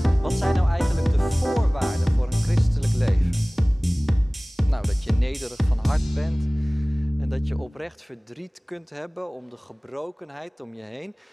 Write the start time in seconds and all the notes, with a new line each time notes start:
0.04 E2 B3 D4 E4 G4, kick
0.30 B1, open hi-hat
0.43 E1 B3 D4 E4 G4
0.55 kick
0.80 B1 B3 D4 E4 B4, kick, open hi-hat
0.93 E1
1.06 kick
1.19 G2 B3 D4 E4 G4
1.30 E1, open hi-hat
1.44 B3 D4 E4 G4
1.56 kick
1.81 G2 B3 D4 E4 G4, open hi-hat
1.95 E2
2.07 D2, kick
2.32 A1, open hi-hat
2.45 A1
2.57 kick
2.82 A1, open hi-hat
2.95 A1
3.08 muted fingered electric bass stroke, kick
3.21 F2
3.32 A1, open hi-hat
3.58 kick
3.83 F2, open hi-hat
3.96 D2
4.09 kick
4.34 open hi-hat
4.59 kick
4.84 kick, open hi-hat
5.09 kick
5.35 open hi-hat
5.60 kick
5.85 D2, kick, crash